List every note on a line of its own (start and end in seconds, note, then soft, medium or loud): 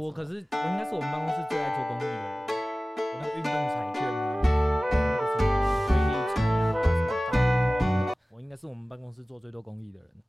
0.52 1.00 D4 soft
0.52 1.01 A4 medium
0.52 1.01 E5 medium
0.52 1.01 F#5 medium
1.01 1.28 D4 soft
1.01 1.28 A4 soft
1.01 1.28 E5 soft
1.01 1.27 F#5 soft
1.28 1.49 A4 soft
1.28 1.51 E5 soft
1.28 1.50 F#5 soft
1.50 1.99 D4 medium
1.50 1.99 A4 medium
1.50 1.99 B4 medium
1.50 2.00 G5 medium
2.00 2.48 D4 soft
2.00 2.47 A4 soft
2.00 2.48 B4 soft
2.00 2.49 G5 soft
2.48 2.96 E4 soft
2.48 2.97 A4 medium
2.48 2.97 C#5 medium
2.48 2.97 E5 medium
2.97 3.23 E4 soft
2.97 3.23 A4 soft
2.97 3.22 C#5 soft
2.97 3.21 E5 medium
3.23 3.45 A4 soft
3.23 3.45 C#5 soft
3.23 3.45 E5 soft
3.44 3.94 D4 medium
3.44 3.94 B4 medium
3.44 3.94 D5 medium
3.44 3.94 F#5 medium
3.94 4.43 D4 soft
3.94 4.36 F#4 medium
3.94 4.43 B4 soft
3.94 4.43 D5 soft
3.94 4.44 F#5 medium
4.34 4.45 G4 soft
4.43 4.74 D2 medium
4.43 4.90 F#4 medium
4.43 4.84 A4 medium
4.43 4.92 A4 medium
4.43 4.92 D5 medium
4.43 4.91 E5 medium
4.83 5.21 B4 medium
4.91 5.09 D2 medium
4.91 5.39 F#4 soft
4.91 5.38 A4 soft
4.91 5.39 D5 soft
4.91 5.39 E5 soft
5.20 5.42 A4 medium
5.39 5.71 G1 medium
5.39 5.86 G4 medium
5.39 5.88 G4 medium
5.39 5.87 A4 medium
5.39 5.87 B4 medium
5.39 5.87 D5 medium
5.87 6.06 D2 medium
5.87 6.29 F#4 medium
5.87 6.14 G4 soft
5.87 6.13 A4 soft
5.87 6.13 B4 soft
5.87 6.11 D5 soft
6.13 6.35 A4 soft
6.13 6.36 B4 soft
6.13 6.36 D5 soft
6.27 6.38 G4 medium
6.36 6.68 A1 medium
6.36 6.82 E4 medium
6.36 6.82 A4 medium
6.36 6.73 A4 medium
6.36 6.83 C#5 medium
6.36 6.84 E5 medium
6.73 7.13 B4 medium
6.83 7.02 E2 medium
6.83 7.10 E4 soft
6.83 7.09 A4 soft
6.83 7.08 C#5 medium
6.83 7.07 E5 soft
7.08 7.33 A4 soft
7.08 7.32 C#5 soft
7.08 7.31 C#5 medium
7.08 7.32 E5 soft
7.31 7.65 B1 medium
7.31 7.79 D4 medium
7.31 7.77 B4 medium
7.31 7.79 B4 medium
7.31 7.80 D5 medium
7.31 7.80 F#5 medium
7.80 7.98 F#2 medium
7.80 8.07 D4 soft
7.80 8.14 F#4 medium
7.80 8.07 B4 soft
7.80 8.07 D5 soft
7.80 8.06 F#5 soft
8.07 8.14 B4 soft
8.07 8.14 D5 soft
8.07 8.14 F#5 soft